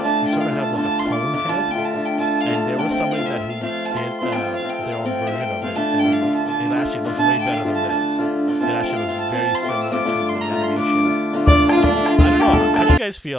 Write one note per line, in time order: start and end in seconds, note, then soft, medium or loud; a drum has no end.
0.03 0.33 D3 soft
0.03 0.33 A3 medium
0.03 0.33 D4 medium
0.03 0.32 F4 medium
0.03 0.24 A5 medium
0.27 0.42 G5 medium
0.33 0.52 D3 soft
0.33 0.51 A3 soft
0.33 0.50 D4 soft
0.33 0.49 F4 soft
0.41 0.61 F5 medium
0.50 0.74 D3 soft
0.50 0.75 A3 soft
0.50 0.76 D4 soft
0.50 0.75 F4 soft
0.61 0.74 A5 medium
0.75 1.05 D3 soft
0.75 1.05 A3 soft
0.75 1.05 D4 medium
0.75 1.04 F4 medium
0.75 1.01 A5 medium
0.99 1.13 C6 medium
1.05 1.32 D3 soft
1.05 1.33 A3 soft
1.05 1.34 D4 soft
1.05 1.34 F4 soft
1.12 1.34 D6 medium
1.33 1.45 D3 medium
1.33 1.46 A3 soft
1.33 1.47 D4 medium
1.33 1.48 F4 medium
1.33 1.51 D6 medium
1.46 1.76 D3 medium
1.46 1.76 A3 medium
1.46 1.75 D4 medium
1.46 1.74 F4 medium
1.46 1.72 A5 medium
1.71 1.86 G5 medium
1.75 1.95 D3 soft
1.75 1.94 A3 soft
1.75 1.93 D4 soft
1.75 1.92 F4 soft
1.84 2.07 A5 medium
1.93 2.16 D3 soft
1.93 2.18 A3 soft
1.93 2.18 D4 soft
1.93 2.18 F4 soft
2.05 2.19 G5 medium
2.17 2.47 D3 medium
2.17 2.48 A3 medium
2.17 2.47 D4 soft
2.17 2.46 F4 medium
2.17 2.43 A5 medium
2.41 2.56 F5 medium
2.47 2.76 D3 soft
2.47 2.77 A3 soft
2.47 2.77 D4 soft
2.47 2.76 F4 soft
2.55 2.80 A5 medium
2.77 2.90 D3 medium
2.77 2.90 A3 medium
2.77 2.91 D4 medium
2.77 2.91 F4 medium
2.77 2.90 G5 medium
2.90 3.19 F3 soft
2.90 3.19 A3 medium
2.90 3.19 C4 soft
2.90 3.17 F4 medium
2.90 3.15 G5 medium
3.14 3.28 F5 medium
3.19 3.37 A3 soft
3.19 3.38 C4 soft
3.19 3.36 F4 soft
3.26 3.51 E5 medium
3.38 3.62 A3 soft
3.38 3.61 C4 soft
3.38 3.62 F4 soft
3.50 3.62 F5 medium
3.61 3.90 F3 medium
3.61 3.91 A3 medium
3.61 3.91 C4 medium
3.61 3.90 F4 medium
3.61 3.87 F5 medium
3.85 3.99 A5 medium
3.91 4.21 A3 soft
3.91 4.20 C4 soft
3.91 4.20 F4 soft
3.97 4.19 C6 medium
4.20 4.33 F3 soft
4.20 4.34 A3 medium
4.20 4.34 C4 medium
4.20 4.35 F4 medium
4.20 4.34 C6 medium
4.33 4.63 F3 soft
4.33 4.63 A3 medium
4.33 4.63 C4 soft
4.33 4.61 F4 medium
4.33 4.55 G5 medium
4.56 4.71 F5 medium
4.62 4.81 A3 soft
4.62 4.81 C4 soft
4.62 4.79 F4 soft
4.69 4.93 G5 medium
4.80 5.05 A3 soft
4.80 5.04 C4 soft
4.80 5.05 F4 soft
4.91 5.07 F5 medium
5.05 5.34 F3 soft
5.05 5.34 A3 medium
5.05 5.34 C4 medium
5.05 5.32 F4 medium
5.05 5.29 G5 medium
5.27 5.42 E5 medium
5.33 5.62 A3 soft
5.33 5.61 C4 soft
5.33 5.63 F4 soft
5.41 5.63 G5 medium
5.62 5.75 F3 soft
5.62 5.75 A3 soft
5.62 5.76 C4 medium
5.62 5.77 F4 soft
5.62 5.77 F5 medium
5.76 6.05 D3 soft
5.76 6.05 A3 medium
5.76 6.04 D4 medium
5.76 6.03 F4 medium
5.76 6.01 A5 medium
5.99 6.14 G5 medium
6.04 6.23 D3 soft
6.04 6.22 A3 soft
6.04 6.21 D4 soft
6.04 6.20 F4 soft
6.12 6.34 F5 medium
6.22 6.44 D3 soft
6.22 6.46 A3 soft
6.22 6.46 D4 soft
6.22 6.47 F4 soft
6.35 6.47 A5 medium
6.46 6.76 D3 soft
6.46 6.76 A3 soft
6.46 6.76 D4 soft
6.46 6.74 F4 medium
6.46 6.69 A5 medium
6.75 7.03 D3 soft
6.75 7.04 A3 soft
6.75 7.05 D4 soft
6.75 7.05 F4 medium
7.05 7.16 D3 medium
7.05 7.17 A3 medium
7.05 7.18 D4 medium
7.05 7.19 F4 medium
7.17 7.47 D3 soft
7.17 7.47 A3 medium
7.17 7.46 D4 medium
7.17 7.46 F4 medium
7.17 7.39 A5 medium
7.41 7.52 G5 medium
7.47 7.65 D3 soft
7.47 7.65 A3 soft
7.47 7.64 D4 soft
7.47 7.63 F4 soft
7.52 7.54 F5 medium
7.52 7.55 G5 medium
7.64 7.87 D3 soft
7.64 7.88 A3 soft
7.64 7.89 D4 soft
7.64 7.89 F4 soft
7.75 7.88 A5 medium
7.89 8.18 D3 medium
7.89 8.19 A3 medium
7.89 8.18 D4 medium
7.89 8.18 F4 medium
7.89 8.11 A5 medium
8.19 8.46 D3 soft
8.19 8.48 A3 soft
8.19 8.48 D4 soft
8.19 8.48 F4 medium
8.48 8.60 D3 medium
8.48 8.61 A3 medium
8.48 8.62 D4 medium
8.48 8.62 F4 medium
8.60 8.90 F3 soft
8.60 8.90 A3 medium
8.60 8.91 C4 medium
8.60 8.89 F4 medium
8.60 8.84 A5 medium
8.83 8.98 G5 medium
8.90 9.09 A3 soft
8.90 9.09 C4 soft
8.90 9.07 F4 soft
8.96 9.19 F5 medium
9.09 9.33 A3 soft
9.09 9.32 C4 soft
9.09 9.33 F4 soft
9.19 9.31 A5 medium
9.32 9.62 F3 medium
9.32 9.63 A3 medium
9.32 9.62 C4 soft
9.32 9.61 F4 medium
9.32 9.56 A5 medium
9.55 9.70 C6 medium
9.63 9.92 A3 soft
9.63 9.91 C4 soft
9.63 9.91 F4 medium
9.69 9.82 D6 medium
9.83 9.94 E6 medium
9.91 10.04 F3 medium
9.91 10.05 A3 medium
9.91 10.05 C4 medium
9.91 10.06 F4 medium
9.91 10.31 D6 medium
10.05 10.34 D3 medium
10.05 10.34 A3 medium
10.05 10.34 D4 medium
10.05 10.32 F4 medium
10.29 10.43 C6 medium
10.34 10.53 D3 soft
10.34 10.52 A3 soft
10.34 10.51 D4 soft
10.34 10.50 F4 soft
10.41 10.65 A#5 medium
10.51 10.75 D3 soft
10.51 10.76 A3 soft
10.51 10.76 D4 soft
10.51 10.76 F4 soft
10.63 10.76 C6 medium
10.76 11.05 D3 soft
10.76 11.05 A3 medium
10.76 11.05 D4 medium
10.76 11.04 F4 medium
10.76 11.31 D6 medium
11.05 11.32 D3 soft
11.05 11.34 A3 soft
11.05 11.34 D4 soft
11.05 11.34 F4 medium
11.33 11.47 D3 medium
11.33 11.48 A3 medium
11.33 11.48 D4 medium
11.33 11.48 F4 medium
11.46 11.77 D3 medium
11.46 11.77 A3 medium
11.46 11.77 D4 medium
11.46 11.68 D5 loud
11.46 11.68 D5 medium
11.46 11.70 D6 medium
11.46 bodhran medium
11.50 11.76 F4 medium
11.69 11.82 F4 medium
11.69 11.84 F4 medium
11.69 11.85 F5 medium
11.69 bodhran medium
11.77 11.96 D3 soft
11.77 11.94 A3 soft
11.77 11.93 D4 medium
11.77 11.93 F4 medium
11.83 12.08 D4 medium
11.83 12.04 D4 medium
11.83 12.06 D5 medium
11.83 bodhran medium
11.94 12.17 D3 soft
11.94 12.18 A3 soft
11.94 12.19 D4 soft
11.94 12.18 F4 medium
12.04 12.18 F4 medium
12.04 12.17 F4 medium
12.04 12.17 F5 medium
12.04 bodhran medium
12.17 12.47 D3 medium
12.17 12.48 A3 medium
12.17 12.47 D4 medium
12.17 12.41 F4 medium
12.17 12.40 F4 medium
12.17 12.46 F4 medium
12.17 12.41 F5 medium
12.17 bodhran medium
12.40 12.54 G4 medium
12.40 12.54 G5 medium
12.40 bodhran medium
12.47 12.74 D3 soft
12.47 12.75 A3 soft
12.47 12.76 D4 medium
12.47 12.76 F4 medium
12.47 bodhran soft
12.53 12.76 A4 medium
12.53 12.75 A4 medium
12.53 12.74 A5 medium
12.53 bodhran medium
12.74 12.87 D3 medium
12.74 12.88 A3 medium
12.74 12.89 D4 medium
12.74 12.90 F4 medium
12.74 12.89 A4 medium
12.74 12.91 A4 medium
12.74 12.90 A5 medium
12.74 bodhran medium
12.88 12.98 D3 medium
12.88 12.98 A3 medium
12.88 12.98 D4 medium
12.88 12.98 F4 medium
12.88 12.98 F5 medium
12.88 bodhran medium